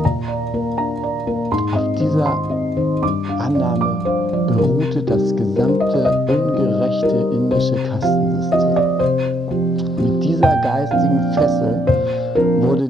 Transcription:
0.05 A#2 A#5
0.28 D5
0.54 A#3 A#4
0.77 D4 A#5
1.03 D5
1.27 A#3 A#4
1.52 G#2 C6
1.75 C4 D#5
2.00 D#3 C5
2.26 C6
2.49 C4 D#5
2.77 D#3 C5
3.02 G2 D6
3.29 D4 F5
3.55 F3 D5
3.81 D6
4.05 D4 C5 F5
4.33 F3 D5
4.58 C3 A#4
5.07 G3 D#4 G4
5.56 G3 D#4 G4 A#4
5.68 C5
5.80 D#5
5.94 D5
6.05 C3 D#5
6.29 C5
6.53 G3 D#4 G4
7.03 G3 D#4 G4 A#4
7.51 C3 C5
8.02 F3 C4 G4 F5
8.52 F3 C4 G4 D#5
8.76 D5
8.99 C3 C5
9.51 F3 C4 G4
9.97 F3 C4 G4
10.43 A#2 G5
10.91 F3 C4 D4 F5
11.37 F3 C4 D4 D5
11.87 A#2 C5
12.35 F3 C4 D4 A#4

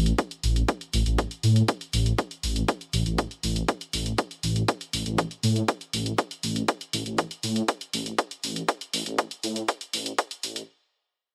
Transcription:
Already playing: A1
0.06 closed hi-hat
0.18 kick, closed hi-hat
0.31 closed hi-hat
0.43 A1, open hi-hat
0.56 closed hi-hat
0.68 kick, closed hi-hat
0.81 closed hi-hat
0.93 A1, open hi-hat
1.06 A1, closed hi-hat
1.18 kick, closed hi-hat
1.31 closed hi-hat
1.43 A2, open hi-hat
1.56 closed hi-hat
1.68 kick, closed hi-hat
1.81 closed hi-hat
1.93 A1, open hi-hat
2.06 closed hi-hat
2.18 kick, closed hi-hat
2.31 closed hi-hat
2.43 A1, open hi-hat
2.56 closed hi-hat
2.68 kick, closed hi-hat
2.81 closed hi-hat
2.93 A1, open hi-hat
3.06 A1, closed hi-hat
3.18 kick, closed hi-hat
3.31 closed hi-hat
3.43 A1, open hi-hat
3.56 closed hi-hat
3.68 kick, closed hi-hat
3.81 closed hi-hat
3.93 A1, open hi-hat
4.06 closed hi-hat
4.18 kick, closed hi-hat
4.31 closed hi-hat
4.43 A1, open hi-hat
4.56 closed hi-hat
4.68 kick, closed hi-hat
4.81 closed hi-hat
4.93 A1, open hi-hat
5.06 A1, closed hi-hat
5.18 kick, closed hi-hat
5.31 closed hi-hat
5.43 A2, open hi-hat
5.56 closed hi-hat
5.68 kick, closed hi-hat
5.81 closed hi-hat
5.93 A1, open hi-hat
6.06 closed hi-hat
6.18 kick, closed hi-hat
6.31 closed hi-hat
6.43 A1, open hi-hat
6.56 closed hi-hat
6.68 kick, closed hi-hat
6.81 closed hi-hat
6.93 A1, open hi-hat
7.06 A1, closed hi-hat
7.18 kick, closed hi-hat
7.31 closed hi-hat
7.43 A2, open hi-hat
7.56 closed hi-hat
7.68 kick, closed hi-hat
7.81 closed hi-hat
7.93 A1, open hi-hat
8.06 closed hi-hat
8.18 kick, closed hi-hat
8.31 closed hi-hat
8.44 A1, open hi-hat
8.56 closed hi-hat
8.68 kick, closed hi-hat
8.81 closed hi-hat
8.94 A1, open hi-hat
9.06 A1, closed hi-hat
9.18 kick, closed hi-hat
9.31 closed hi-hat
9.43 A2, open hi-hat
9.56 closed hi-hat
9.68 kick, closed hi-hat
9.81 closed hi-hat
9.93 A1, open hi-hat
10.06 closed hi-hat
10.18 kick, closed hi-hat
10.31 closed hi-hat
10.43 A1, open hi-hat
10.56 closed hi-hat

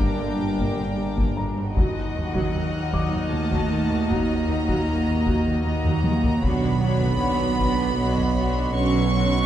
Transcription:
Already playing: G1 G3 A#3 D4 A#4 G5 A5 A#5 D6 F#6
0.00 A#3, taiko
0.18 G2 D3
0.39 G2 G3
0.58 G2 A#3, taiko
0.76 G2 D3
0.96 G2 G3
1.15 G2 A#3, taiko
1.36 G2 D3 A#5
1.56 G2 G3
1.74 D#2 A#2 F#3 D#4 F#4 D#5 D#6 F#6, taiko
2.13 D#2 D#3 F#3 F#5
2.33 D#2 F#3, taiko
2.53 D#2 D#3 F6
2.72 D#2 D#3
2.91 D#2 F#3 D6, taiko
3.10 D#2 D#3
3.30 D#2 D#3 A3 A5
3.50 D#2 F#3, taiko
3.69 D#2 D#3
3.89 D#2 D#3
4.08 D#2 F#3 A#3 A#5, taiko
4.47 D#2 D#3
4.67 D#2 F#3, taiko
4.88 D#2 D#3
5.07 D#2 D#3
5.25 D#2 F#3, taiko
5.46 D#2 D#3
5.65 D#2 D#3 A#3 A#5
5.84 D#2 F#3, taiko low-mid
6.04 D#2 D#3, taiko high
6.23 D#2 D#3, taiko low
6.41 B1 F#3 B3 D4 F#4 C#5 B5, taiko
6.81 F#3 D4 F#4 C#5
7.01 taiko
7.19 B1 F#3 D4 F#4 C#5 C6
7.58 F#3 D4 F#4 C#5, taiko
7.97 B1 F#3 D4 F#4 C#5
8.17 taiko
8.36 F#3 D4 F#4 C#5
8.74 B1 D3 F#3 C#4 F#4 C#5 C#6
9.13 D3 F#3 F#4 C#5

